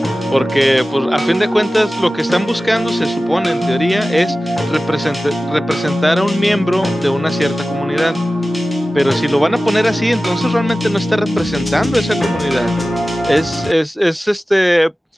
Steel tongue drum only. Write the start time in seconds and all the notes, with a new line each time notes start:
2.31 A#3
2.48 G#4
2.76 A#3
3.05 F4
3.17 C#4
3.44 F4
3.61 F3
3.89 A#3
4.17 F4
4.29 C#4
4.57 A#3
4.74 G#4
5.02 A#3
5.31 F4
5.42 C#4
5.71 F4
5.88 F3
6.16 A#3
6.45 F4
6.56 C#4
6.84 A#3
7.01 G#4
7.30 A#3
7.58 F4
7.70 C#4
7.98 F4
8.15 F3
8.43 A#3
8.71 F4
8.83 C#4
9.11 A#3
9.28 G#4
9.56 A#3
9.84 F4
9.96 C#4
10.24 F4
10.41 F3
10.52 C#4
10.69 A#3
10.81 D#4
10.98 C#4
11.09 D#4
11.26 G#3
11.38 A#3
11.54 G#4
11.82 A#3
12.11 F4
12.22 C#4
12.51 F4
12.67 F3
12.96 A#3
13.24 F4
13.35 C#4
13.64 A#3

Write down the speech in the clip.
Porque, pues, a fin de cuentas, lo que están buscando, se supone, en teoría, es representar a un miembro de una cierta comunidad. Pero si lo van a poner así, entonces realmente no está representando a esa comunidad. Es, es, es, este,